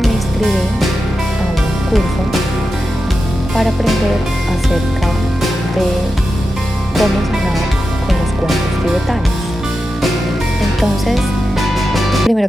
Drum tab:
HH |o-o-o-o-o-o-o-o-|o-o-o-o-o-o-o-o-|o-o-o-o-o-o-o-o-|o-o-o-o-o-o-----|
SD |----o-------o---|----o-------o---|----o--o----o---|----o--o----oooo|
BD |o-------o-o-----|o-------o-o-----|o-------o-o-----|o-------o-o-----|